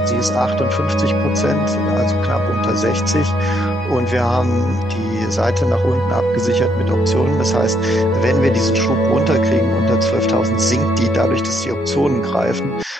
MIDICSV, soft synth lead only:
0, 0, Header, 1, 2, 480
1, 0, Start_track
1, 0, Tempo, 500000
1, 12315, End_track
2, 0, Start_track
2, 0, Title_t, "Soft synth lead"
2, 0, Program_c, 0, 80
2, 0, Note_on_c, 0, 75, 126
2, 565, Note_on_c, 0, 73, 96
2, 579, Note_off_c, 0, 75, 0
2, 1322, Note_on_c, 0, 75, 96
2, 1337, Note_off_c, 0, 73, 0
2, 1708, Note_off_c, 0, 75, 0
2, 1720, Note_on_c, 0, 75, 99
2, 2813, Note_off_c, 0, 75, 0
2, 5125, Note_on_c, 0, 71, 107
2, 6656, Note_on_c, 0, 69, 102
2, 6671, Note_off_c, 0, 71, 0
2, 7794, Note_on_c, 0, 71, 102
2, 7809, Note_off_c, 0, 69, 0
2, 8179, Note_on_c, 0, 73, 122
2, 8193, Note_off_c, 0, 71, 0
2, 10489, Note_off_c, 0, 73, 0
2, 11257, Note_on_c, 0, 68, 89
2, 11994, Note_off_c, 0, 68, 0
2, 12025, Note_on_c, 0, 68, 94
2, 12315, Note_off_c, 0, 68, 0
2, 12315, End_track
0, 0, End_of_file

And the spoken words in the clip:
Sie ist 58 Prozent, also knapp unter 60. Und wir haben die Seite nach unten abgesichert mit Optionen. Das heißt, wenn wir diesen Schub runterkriegen unter 12.000, sinkt die dadurch, dass die Optionen greifen